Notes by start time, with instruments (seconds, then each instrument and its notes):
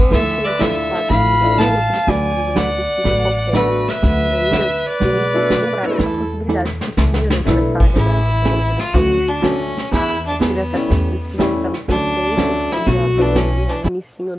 0.10 upright bass D2, hollow-body jazz guitar D3 F3 A3 E4, clarinet A4, fiddle E5, brush sweep, kick, snare
0.44 clarinet B4, fiddle D5
0.59 hollow-body jazz guitar D3 F3 A3 E4, upright piano A3 D4 E4 F4 A4, clarinet A4, fiddle E5, kick, snare, hi-hat pedal
0.95 snare
1.09 upright bass A1, hollow-body jazz guitar D3 F3 A3 E4, clarinet F5, fiddle B5, brush sweep, kick, snare
1.42 upright piano A3 D4 E4 F4 A4
1.58 hollow-body jazz guitar D3 F3 A3 E4, clarinet F5, fiddle A5, kick, snare, hi-hat pedal
1.93 snare
2.07 upright bass D2, hollow-body jazz guitar D3 F#3 A3 D4 F#4 B4, clarinet D5, fiddle G#5, brush sweep, kick, snare
2.56 hollow-body jazz guitar D3 F#3 A3 D4 F#4 B4, clarinet D5, fiddle F#5, kick, snare, hi-hat pedal
3.04 upright bass A1, hollow-body jazz guitar D3 F#3 A3 D4 F#4 B4, brush sweep, kick, snare
3.53 hollow-body jazz guitar D3 F#3 A3 D4 F#4 B4, upright piano A3 B3 D4 F#4 A4, clarinet F#4, fiddle B4, kick, snare, hi-hat pedal
3.88 clarinet B4, fiddle E5, snare
4.02 upright bass D2, hollow-body jazz guitar D3 F#3 A3 D4 F#4 B4, brush sweep, kick, snare
4.51 hollow-body jazz guitar D3 F#3 A3 D4 F#4 B4, kick, snare, hi-hat pedal
4.86 clarinet B4, fiddle D5
5.00 upright bass B2, hollow-body jazz guitar D3 F#3 A3 D4 F#4 B4, brush sweep, kick, snare
5.34 upright piano A3 B3 D4 F#4 A4
5.50 hollow-body jazz guitar D3 F#3 A3 D4 F#4 B4, kick, snare, hi-hat pedal
5.83 upright piano A3 B3 D4 E4 A4, clarinet E4, fiddle A4
5.98 upright bass E2, hollow-body jazz guitar E3 A3 D4 E4 A4, brush sweep, kick, snare
6.48 hollow-body jazz guitar E3 A3 D4 E4 A4, hi-hat pedal
6.65 snare
6.81 snare
6.97 upright bass C#2, hollow-body jazz guitar E3 A3 D4 E4 A4, snare
7.14 snare
7.30 snare
7.45 upright bass B1, hollow-body jazz guitar E3 A3 D4 E4 A4, upright piano A3 B3 D4 E4 A4, snare, hi-hat pedal
7.80 kick, crash
7.95 upright bass A1, hollow-body jazz guitar C#3 E3 A3 C#4 G#4, fiddle E4, brush sweep, kick, snare
8.45 hollow-body jazz guitar C#3 E3 A3 C#4 G#4, kick, snare, hi-hat pedal
8.79 fiddle F4, snare
8.94 upright bass D2, hollow-body jazz guitar D3 F#3 A3 C#4 F#4, fiddle F#4, brush sweep, kick, snare
9.28 fiddle D4
9.41 hollow-body jazz guitar D3 F#3 A3 C#4 F#4, upright piano A3 C#4 D4 F#4, fiddle C#4, kick, snare, hi-hat pedal
9.77 snare
9.92 upright bass E2, hollow-body jazz guitar E3 B3 D4 G#4, fiddle E4, brush sweep, kick, snare
10.26 fiddle D4
10.40 hollow-body jazz guitar E3 B3 D4 G#4, fiddle B3, kick, snare, hi-hat pedal
10.72 upright piano G3 A3 C#4 E4, snare
10.90 upright bass E2, hollow-body jazz guitar E3 A3 C#4 G4, brush sweep, kick, snare
11.38 hollow-body jazz guitar E3 A3 C#4 G4, upright piano G3 A3 C#4 E4, kick, snare, hi-hat pedal
11.74 snare
11.88 upright bass D2, hollow-body jazz guitar D3 F#3 A3 C#4 F#4, fiddle D4, brush sweep, kick, snare
12.35 hollow-body jazz guitar D3 F#3 A3 C#4 F#4, upright piano A3 C#4 D4 F#4, kick, snare, hi-hat pedal
12.72 fiddle E4, snare
12.86 upright bass B1, hollow-body jazz guitar B2 F#3 A3 D4 F#4, fiddle F#4, brush sweep, kick, snare
13.17 upright piano A3 B3 D4 F#4
13.22 fiddle D4
13.35 hollow-body jazz guitar B2 F#3 A3 D4 F#4, fiddle C#4, kick, snare, hi-hat pedal
13.69 fiddle D4, snare
13.84 upright bass E2, hollow-body jazz guitar E3 B3 D4 G#4, fiddle E4, brush sweep, kick, snare